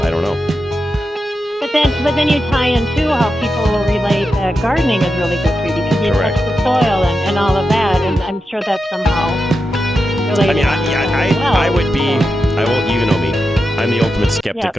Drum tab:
CC |----x---|x-------|--------|--------|
RD |--------|--------|--------|--------|
HH |xxxx----|-xxxxxxo|xxxxxxxo|xxxxxxxo|
SD |--o-----|--oo--o-|--o---o-|--o---o-|
BD |o---o---|o--ooo--|oo-ooo--|o--ooo-o|

CC |----x---|x-------|--------|--------|
RD |--------|-xxxxxxx|xxxxxxxx|xxxxxxxx|
HH |xxxx----|--------|--------|--------|
SD |--o-----|--oo--o-|--o---o-|--oo--o-|
BD |-o-oo---|o---o--o|---oo--o|----o--o|